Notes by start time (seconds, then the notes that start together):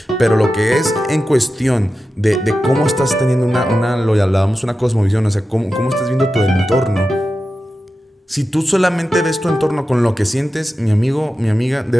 0.09 F#4
0.27 G4
0.44 A4
0.72 B4
0.85 A4
0.95 G4
2.33 F#4
2.50 G4
2.64 A4
2.75 B4
2.86 A4
2.98 B4
3.11 D5
3.48 G5 A5
3.54 C5 F#5
3.58 D5 E5
3.66 B4 C5
5.72 C5
5.92 D5
6.20 E5
6.35 F#5
6.48 G5
6.55 F#5 G5
6.72 E5
6.96 D5
7.10 G4
9.12 A4
9.48 G4